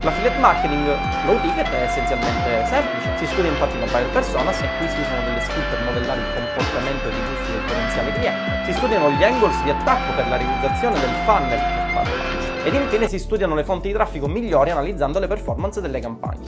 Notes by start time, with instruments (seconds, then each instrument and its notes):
0.01 fingered electric bass F1, distorted electric guitar F2 C3 F3, lead electric guitar F5, kick, crash
0.56 lead electric guitar G5, crash
1.12 fingered electric bass C2, crash
1.65 lead electric guitar F5, kick, crash
2.22 fingered electric bass A#1, snare, crash
2.74 distorted electric guitar F2 C3 F3, lead electric guitar E5, crash
3.29 fingered electric bass C2, distorted electric guitar F2 C3 F3, lead electric guitar C5, crash
3.58 kick
3.86 snare
4.14 floor tom
4.38 fingered electric bass C2, distorted electric guitar C3 G3, lead electric guitar E5, kick, crash
4.42 distorted electric guitar C4
4.96 crash
5.50 fingered electric bass E1, lead electric guitar D5, crash
6.04 fingered electric bass G1, kick, crash
6.57 fingered electric bass A#1, lead electric guitar C5, snare, crash
7.11 distorted electric guitar C3 G3 C4, crash
7.43 snare
7.67 fingered electric bass G1, distorted electric guitar C3 G3, lead electric guitar E5, crash
7.71 distorted electric guitar C4
7.95 kick
8.23 crash
8.76 fingered electric bass F1, distorted electric guitar F2 C3, lead electric guitar A5, kick, crash
8.80 distorted electric guitar F3
9.32 crash
9.85 fingered electric bass C2, lead electric guitar G5, crash
10.41 kick, crash
10.95 fingered electric bass A#1, lead electric guitar F5, snare, crash
11.50 distorted electric guitar F2 C3 F3, crash
12.04 fingered electric bass C2, distorted electric guitar F2 C3 F3, lead electric guitar C5, crash
12.32 kick
12.60 crash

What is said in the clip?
L'affiliate marketing low ticket è essenzialmente semplice. Si studia infatti la buyer personas e qui si usano delle skill per modellare il comportamento ed i gusti del potenziale cliente. Si studiano gli angles di attacco per la realizzazione del funnel, che parolaccia. Ed infine si studiano le fonti di traffico migliori analizzando le performance delle campagne.